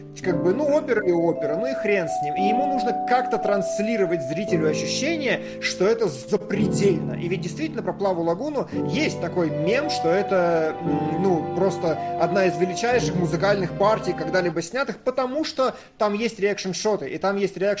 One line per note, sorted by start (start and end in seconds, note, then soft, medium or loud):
0.00 0.28 G2 soft
0.00 0.28 D3 soft
0.00 0.28 G#3 soft
0.00 0.28 B3 soft
0.00 0.27 D4 soft
0.00 0.28 F4 soft
0.00 0.29 G4 soft
0.00 0.28 G#4 soft
0.22 4.46 C3 soft
0.22 2.36 G3 soft
0.29 2.38 D4 soft
0.29 4.50 E4 soft
0.33 4.51 C5 medium
1.01 1.32 C5 medium
1.35 2.09 E5 medium
2.07 2.36 F#5 medium
2.37 4.48 G3 soft
2.37 4.49 C4 soft
2.37 4.49 D4 soft
2.37 4.50 G4 soft
2.37 3.46 F#5 medium
3.42 4.51 E5 medium
4.48 6.55 A2 soft
4.48 6.57 E3 soft
4.48 6.61 C4 soft
4.48 6.57 C5 medium
4.52 6.62 G4 soft
4.52 6.62 C5 soft
6.54 8.69 D2 soft
6.54 8.71 A2 soft
6.59 8.71 E3 soft
6.59 8.72 F#3 soft
6.64 8.74 C4 soft
6.64 8.75 B4 soft
8.72 10.84 G2 soft
8.72 10.84 D3 soft
8.72 10.85 F#3 soft
8.72 10.83 F#3 soft
8.72 10.82 B3 soft
8.72 10.85 B3 soft
8.72 12.92 D4 medium
8.72 10.82 B4 medium
8.77 10.85 A4 soft
9.49 9.81 D5 medium
9.82 10.55 F#5 medium
10.56 10.88 G5 medium
10.85 12.96 G2 soft
10.85 12.96 D3 soft
10.85 12.96 F3 soft
10.85 12.96 B3 soft
10.85 12.94 B3 soft
10.85 12.94 F4 soft
10.85 12.96 A4 soft
10.85 12.94 B4 medium
10.91 11.96 G5 medium
11.94 12.93 F5 medium
12.91 14.51 C2 soft
12.91 14.51 C3 soft
12.91 14.51 C5 medium
12.95 14.51 D3 soft
12.95 14.51 D#3 soft
12.95 14.51 A#3 medium
12.95 14.51 C4 medium
12.95 14.51 G4 soft
13.02 14.51 A#4 soft
13.70 14.03 D#5 medium
14.04 14.51 G5 medium